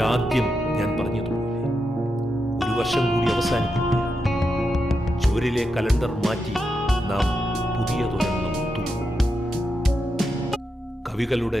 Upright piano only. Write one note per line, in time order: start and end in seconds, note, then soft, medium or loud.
0.00 1.26 A#1 medium
0.00 0.96 A#2 soft
0.00 0.65 D#3 soft
0.00 0.31 F#3 soft
0.31 1.27 F#3 soft
0.65 1.28 D#3 soft
0.96 1.28 A#2 soft
1.31 1.95 A#2 medium
1.63 2.90 C#3 soft
1.96 2.59 A#2 soft
2.61 3.89 A#2 soft
2.93 3.58 F3 soft
3.27 5.20 F2 medium
3.60 4.25 F3 soft
3.93 4.57 A#2 soft
4.26 4.90 F3 soft
4.58 5.22 A#2 soft
4.91 5.23 F3 soft
5.24 7.18 D#2 medium
5.58 6.85 A#2 soft
5.90 6.53 D#3 soft
6.23 7.51 F#3 soft
6.55 7.83 D#3 soft
6.88 7.53 A#2 soft
7.22 9.16 A#1 medium
7.54 8.83 A#2 soft
7.88 8.53 D#3 soft
8.22 9.17 F#3 soft
8.55 9.18 D#3 soft
8.87 9.18 A#2 soft
9.19 10.57 A#2 medium
9.55 10.57 F3 soft
9.87 10.50 C#4 soft
10.19 10.57 C#3 soft
10.51 10.57 C#4 soft